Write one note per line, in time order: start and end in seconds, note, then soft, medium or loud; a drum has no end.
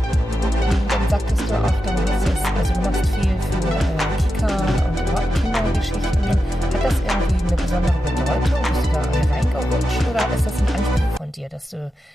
0.00 0.11 A1 loud
0.00 1.65 C3 medium
0.00 0.11 A3 loud
0.00 0.11 G4 medium
0.00 1.65 G4 loud
0.00 0.10 G4 medium
0.00 0.11 B4 medium
0.00 0.11 C5 medium
0.00 0.15 G5 medium
0.00 0.11 A5 loud
0.13 0.69 A1 loud
0.13 0.69 A3 medium
0.13 0.69 G4 medium
0.13 0.17 A4 medium
0.13 0.69 B4 medium
0.13 0.69 C5 medium
0.13 0.69 A5 loud
0.13 kick loud
0.13 closed hi-hat medium
0.23 0.32 B4 loud
0.32 0.39 E4 medium
0.32 closed hi-hat medium
0.42 0.48 G4 medium
0.42 closed hi-hat medium
0.52 0.61 E4 medium
0.52 closed hi-hat medium
0.61 0.68 G4 medium
0.61 0.78 F#5 medium
0.71 1.66 A1 loud
0.71 1.66 A3 loud
0.71 1.66 G4 medium
0.71 0.75 A4 medium
0.71 1.66 B4 medium
0.71 1.66 C5 medium
0.71 1.66 A5 loud
0.71 kick loud
0.71 snare medium
0.71 closed hi-hat medium
0.81 0.90 B4 loud
0.91 0.97 E4 medium
0.91 1.02 A5 loud
0.91 clap loud
0.91 closed hi-hat medium
1.00 1.06 G4 medium
1.10 1.19 E4 medium
1.10 kick loud
1.10 closed hi-hat medium
1.20 1.26 G4 medium
1.20 closed hi-hat medium
1.29 1.33 A4 medium
1.29 kick medium
1.29 closed hi-hat medium
1.39 1.48 B4 loud
1.39 snare medium
1.39 closed hi-hat medium
1.49 1.55 E4 medium
1.49 closed hi-hat medium
1.58 1.65 G4 medium
1.68 2.24 G1 loud
1.68 4.75 B2 medium
1.68 2.24 G3 medium
1.68 4.75 A3 medium
1.68 1.77 D4 medium
1.68 2.24 G4 medium
1.68 2.24 B4 medium
1.68 1.79 F#5 loud
1.68 2.24 F#5 medium
1.68 2.24 A5 loud
1.68 kick loud
1.68 closed hi-hat medium
1.78 1.84 F#4 medium
1.87 1.91 G4 medium
1.87 1.99 F#5 medium
1.87 closed hi-hat medium
1.97 2.06 A4 loud
1.97 closed hi-hat medium
2.07 2.13 D4 medium
2.07 2.24 F#5 medium
2.07 closed hi-hat medium
2.16 2.23 F#4 medium
2.26 3.21 G1 loud
2.26 3.21 G3 loud
2.26 2.35 D4 medium
2.26 3.21 G4 medium
2.26 3.21 B4 medium
2.26 3.21 F#5 medium
2.26 3.21 A5 loud
2.26 kick loud
2.26 snare medium
2.26 closed hi-hat medium
2.36 2.42 F#4 medium
2.36 2.53 F#5 loud
2.45 2.49 G4 medium
2.45 clap loud
2.45 closed hi-hat medium
2.55 2.64 A4 loud
2.65 2.71 D4 medium
2.65 2.82 G5 loud
2.65 kick medium
2.65 closed hi-hat medium
2.75 2.81 F#4 medium
2.75 closed hi-hat medium
2.84 2.93 D4 medium
2.84 closed hi-hat medium
2.94 3.00 F#4 medium
2.94 3.05 F#5 medium
2.94 closed hi-hat medium
3.04 3.07 G4 medium
3.04 kick loud
3.04 closed hi-hat medium
3.13 3.23 A4 loud
3.13 3.24 F#5 medium
3.23 3.79 G1 loud
3.23 3.79 G3 medium
3.23 3.29 D4 medium
3.23 3.79 G4 medium
3.23 3.79 B4 medium
3.23 3.79 F#5 medium
3.23 3.79 A5 loud
3.23 kick loud
3.23 closed hi-hat medium
3.33 3.39 F#4 medium
3.42 3.52 D4 medium
3.42 closed hi-hat medium
3.52 3.58 F#4 medium
3.52 closed hi-hat medium
3.62 3.65 G4 medium
3.62 closed hi-hat medium
3.71 3.81 A4 loud
3.71 3.88 E5 loud
3.81 4.76 G1 loud
3.81 4.76 G3 loud
3.81 3.87 D4 medium
3.81 4.75 G4 medium
3.81 4.75 B4 medium
3.81 4.76 F#5 medium
3.81 4.75 A5 loud
3.81 kick loud
3.81 snare medium
3.81 closed hi-hat medium
3.91 3.97 F#4 medium
4.00 4.10 D4 medium
4.00 4.12 F#5 medium
4.00 clap loud
4.00 closed hi-hat medium
4.10 4.16 F#4 medium
4.20 4.23 G4 medium
4.20 kick loud
4.20 closed hi-hat medium
4.29 4.39 A4 loud
4.29 closed hi-hat medium
4.39 4.45 D4 medium
4.39 kick medium
4.39 closed hi-hat medium
4.49 4.55 F#4 medium
4.49 snare medium
4.49 closed hi-hat medium
4.58 4.68 D4 medium
4.58 closed hi-hat medium
4.58 high tom medium
4.68 4.74 F#4 medium
4.68 snare medium
4.68 mid tom medium
4.78 5.34 E1 loud
4.78 10.93 D3 medium
4.78 7.84 G3 medium
4.78 4.87 D4 medium
4.78 5.34 E4 medium
4.78 5.34 B4 medium
4.78 5.34 D5 medium
4.78 4.89 F#5 loud
4.78 5.34 F#5 medium
4.78 5.34 G5 loud
4.78 kick loud
4.78 closed hi-hat medium
4.88 4.94 E4 medium
4.97 5.01 F#4 medium
4.97 5.08 F#5 medium
4.97 closed hi-hat medium
5.07 5.16 G4 loud
5.07 closed hi-hat medium
5.16 5.23 D4 medium
5.16 5.33 F#5 medium
5.16 closed hi-hat medium
5.26 5.32 E4 medium
5.36 6.31 E1 medium
5.36 5.45 D4 medium
5.36 6.30 E4 loud
5.36 6.30 B4 medium
5.36 6.30 D5 medium
5.36 6.30 F#5 medium
5.36 6.30 G5 loud
5.36 kick loud
5.36 snare medium
5.36 closed hi-hat medium
5.45 5.52 E4 medium
5.45 5.62 F#5 loud
5.55 5.59 F#4 medium
5.55 clap loud
5.55 closed hi-hat medium
5.65 5.74 G4 loud
5.75 5.81 D4 medium
5.75 5.91 G5 loud
5.75 kick medium
5.75 closed hi-hat medium
5.84 5.90 E4 medium
5.84 closed hi-hat medium
5.94 6.03 D4 medium
5.94 closed hi-hat medium
6.04 6.10 E4 medium
6.04 6.15 F#5 medium
6.04 closed hi-hat medium
6.13 6.17 F#4 medium
6.13 kick loud
6.13 closed hi-hat medium
6.23 6.32 G4 loud
6.23 6.34 F#5 medium
6.33 6.89 E1 loud
6.33 6.39 D4 medium
6.33 6.88 E4 medium
6.33 6.88 B4 medium
6.33 6.88 D5 medium
6.33 6.88 F#5 medium
6.33 6.88 G5 loud
6.33 kick loud
6.33 closed hi-hat medium
6.42 6.48 E4 medium
6.52 6.61 D4 medium
6.52 closed hi-hat medium
6.62 6.68 E4 medium
6.62 closed hi-hat medium
6.71 6.75 F#4 medium
6.71 closed hi-hat medium
6.81 6.90 G4 loud
6.81 6.98 E5 loud
6.91 7.86 E1 loud
6.91 6.97 D4 medium
6.91 7.85 E4 loud
6.91 7.85 B4 medium
6.91 7.85 D5 medium
6.91 7.85 F#5 medium
6.91 7.85 G5 loud
6.91 kick loud
6.91 snare medium
6.91 closed hi-hat medium
7.00 7.07 E4 medium
7.10 7.19 D4 medium
7.10 7.21 G5 medium
7.10 clap loud
7.10 closed hi-hat medium
7.20 7.26 E4 medium
7.29 7.33 F#4 medium
7.29 kick loud
7.29 closed hi-hat medium
7.39 7.48 G4 loud
7.39 closed hi-hat medium
7.49 7.55 D4 medium
7.49 kick medium
7.49 closed hi-hat medium
7.58 7.65 E4 medium
7.58 snare medium
7.58 closed hi-hat medium
7.68 7.77 D4 medium
7.68 closed hi-hat medium
7.78 7.84 E4 medium
7.87 8.44 B1 loud
7.87 8.43 B3 medium
7.87 7.91 A4 medium
7.87 10.94 A4 loud
7.87 8.43 B4 medium
7.87 8.43 D5 medium
7.87 8.43 F#5 medium
7.87 7.99 A5 loud
7.87 8.43 A5 loud
7.87 kick loud
7.87 closed hi-hat medium
7.97 8.06 B4 loud
8.07 8.13 D4 medium
8.07 8.18 A5 medium
8.07 closed hi-hat medium
8.17 8.23 F#4 medium
8.17 closed hi-hat medium
8.26 8.35 D4 medium
8.26 8.43 A5 medium
8.26 closed hi-hat medium
8.36 8.42 F#4 medium
8.45 9.40 B1 loud
8.45 9.40 B3 loud
8.45 8.49 A4 medium
8.45 9.40 B4 medium
8.45 9.40 D5 medium
8.45 9.40 F#5 medium
8.45 9.40 A5 loud
8.45 kick loud
8.45 snare medium
8.45 closed hi-hat medium
8.55 8.64 B4 loud
8.55 8.72 A5 loud
8.65 8.71 D4 medium
8.65 clap loud
8.65 closed hi-hat medium
8.75 8.81 F#4 medium
8.84 8.94 D4 medium
8.84 9.01 B5 loud
8.84 kick medium
8.84 closed hi-hat medium
8.94 9.00 F#4 medium
8.94 closed hi-hat medium
9.04 9.07 A4 medium
9.04 closed hi-hat medium
9.13 9.22 B4 loud
9.13 9.24 A5 loud
9.13 closed hi-hat medium
9.23 9.29 D4 medium
9.23 kick loud
9.23 closed hi-hat medium
9.33 9.39 F#4 medium
9.33 9.44 A5 loud
9.42 9.98 B1 loud
9.42 9.98 B3 loud
9.42 9.52 D4 medium
9.42 9.98 B4 medium
9.42 9.98 D5 medium
9.42 9.98 F#5 medium
9.42 9.98 A5 loud
9.42 kick loud
9.42 closed hi-hat medium
9.52 9.58 F#4 medium
9.62 9.65 A4 medium
9.62 closed hi-hat medium
9.71 9.81 B4 loud
9.71 closed hi-hat medium
9.81 9.87 D4 medium
9.81 closed hi-hat medium
9.91 9.97 F#4 medium
9.91 10.07 F#5 loud
10.00 10.57 B1 medium
10.00 10.57 B3 loud
10.00 10.10 D4 medium
10.00 10.57 B4 medium
10.00 10.57 D5 medium
10.00 10.57 F#5 medium
10.00 10.57 A5 loud
10.00 kick loud
10.00 snare medium
10.00 closed hi-hat medium
10.10 10.16 F#4 medium
10.19 10.23 A4 medium
10.19 10.31 F#5 loud
10.19 clap loud
10.19 closed hi-hat medium
10.29 10.39 B4 loud
10.39 10.45 D4 medium
10.39 kick loud
10.39 closed hi-hat medium
10.49 10.55 F#4 medium
10.49 closed hi-hat medium
10.58 10.76 B1 medium
10.58 10.68 B3 loud
10.58 10.68 D4 medium
10.58 10.68 B4 medium
10.58 10.68 D5 medium
10.58 10.68 F#5 medium
10.58 10.68 A5 loud
10.58 kick medium
10.58 closed hi-hat medium
10.68 10.74 F#4 medium
10.68 snare medium
10.68 closed hi-hat medium
10.78 10.95 B1 loud
10.78 10.95 B3 medium
10.78 10.82 A4 medium
10.78 10.95 B4 medium
10.78 10.95 D5 medium
10.78 10.95 F#5 medium
10.78 10.95 B5 loud
10.78 closed hi-hat medium
10.88 10.97 B4 loud
10.97 11.18 A1 loud
10.97 11.18 C3 medium
10.97 11.18 A3 medium
10.97 11.03 E4 medium
10.97 11.18 G4 medium
10.97 11.18 B4 medium
10.97 11.18 C5 medium
10.97 11.08 G5 loud
10.97 11.18 A5 loud
10.97 kick loud
10.97 closed hi-hat medium
11.07 11.13 G4 medium